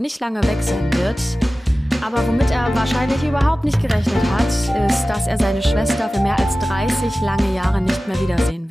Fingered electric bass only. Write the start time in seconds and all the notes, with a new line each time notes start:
0.43 A#1
0.80 C2
1.18 A#1
1.55 muted fingered electric bass stroke
1.67 D2
2.17 C2
2.30 F#1
2.41 F1
2.79 G1
3.15 F1
3.53 muted fingered electric bass stroke
3.66 A1
4.15 G1
4.28 B1
4.40 A#1
4.79 C2
5.17 A#1
5.54 muted fingered electric bass stroke
5.65 D2
6.16 C2
6.29 F#1
6.39 F1
6.78 G1
7.16 F1
7.52 muted fingered electric bass stroke
7.65 A1
8.14 G1
8.27 B1
8.39 A#1